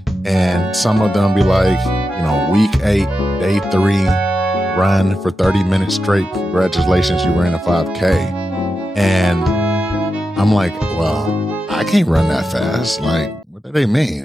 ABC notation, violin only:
X:1
M:3/4
L:1/16
Q:"Swing" 1/4=134
K:F#m
V:1 name="Violin"
z2 A B c3 A A2 A2 | F2 A2 B2 B2 c2 d2 | z2 ^E E4 E G4 | A8 z4 |
[K:G#phr] G2 F2 G2 F2 c2 ^B2 | c6 G2 E2 G2 | E2 E2 E2 E2 A2 A2 | G6 F2 D2 F2 |
^B2 B2 B2 B2 d2 z2 | c2 c2 c2 c2 e2 z2 |]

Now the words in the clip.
And some of them be like, you know, week eight, day three, run for 30 minutes straight. Congratulations, you ran a 5K. And I'm like, well, I can't run that fast. Like, what do they mean?